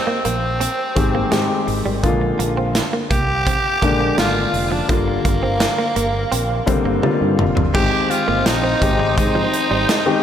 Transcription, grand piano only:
0.00 0.95 D#3 medium
0.00 0.96 G#3 medium
0.00 0.97 C4 medium
0.00 0.97 G4 medium
0.95 1.19 D#3 medium
0.95 1.20 G#3 medium
0.95 1.20 C4 medium
0.95 1.20 G4 medium
1.31 1.79 D#3 medium
1.31 1.79 G#3 medium
1.31 1.79 C4 medium
1.31 1.79 G4 medium
2.03 2.97 D3 medium
2.03 2.97 G#3 medium
2.03 2.97 A#3 medium
2.03 2.97 F4 loud
3.82 4.05 D3 medium
3.82 4.06 G#3 medium
3.82 4.06 A#3 medium
3.82 4.06 D4 medium
4.17 4.64 D3 medium
4.17 4.65 G#3 medium
4.17 4.65 A#3 medium
4.17 4.65 F4 medium
4.88 5.82 D3 medium
4.88 5.83 G3 medium
4.88 5.83 A#3 medium
4.88 5.83 F4 medium
6.66 6.91 D3 medium
6.66 6.91 G3 medium
6.66 6.91 A#3 medium
6.66 6.91 C4 medium
7.02 7.50 D3 medium
7.02 7.50 G3 medium
7.02 7.50 A#3 medium
7.02 7.50 F4 medium
7.74 8.45 D#3 medium
7.74 8.45 G#3 medium
7.74 8.45 C4 medium
7.74 8.45 G4 medium
8.81 9.64 D#3 medium
8.81 9.64 G#3 medium
8.81 9.64 C4 medium
8.81 9.64 G4 medium
10.06 10.22 D#3 medium
10.06 10.22 G#3 medium
10.06 10.22 C4 medium
10.06 10.22 G4 medium

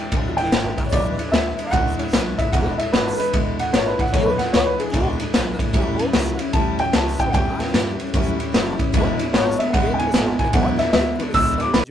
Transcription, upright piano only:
0.00 0.35 G5 medium
0.37 0.90 G5 medium
0.86 0.90 C#5 medium
0.92 1.31 D5 medium
1.32 1.57 E5 medium
1.67 1.70 F5 medium
1.71 2.36 F#5 loud
2.38 2.52 E5 medium
2.52 2.77 F#5 medium
2.78 2.92 E5 medium
2.92 3.17 B4 medium
3.13 3.16 A#4 medium
3.18 3.32 B4 medium
3.60 3.73 F#5 medium
3.73 3.86 C#5 medium
3.86 3.99 B4 medium
4.00 4.13 F#5 medium
4.13 4.26 C#5 medium
4.26 4.39 B4 medium
4.38 4.52 F#5 medium
4.53 4.66 C#5 loud
4.66 4.79 B4 medium
4.79 5.70 G#4 medium
6.53 6.78 A5 medium
6.80 6.94 G5 medium
6.95 7.19 A5 medium
7.20 7.33 G5 medium
7.30 7.33 F#5 medium
7.34 8.51 G5 medium
9.33 9.58 C#5 loud
9.59 9.73 E5 medium
9.73 9.98 F#5 medium
9.94 9.96 G5 medium
9.98 10.38 G#5 loud
10.39 10.53 G#5 medium
10.54 10.79 F#5 medium
10.78 10.92 E5 medium
10.89 10.92 D#5 medium
10.93 11.18 E5 loud
11.34 11.59 E6 loud
11.60 11.74 D6 medium
11.73 11.84 B5 medium

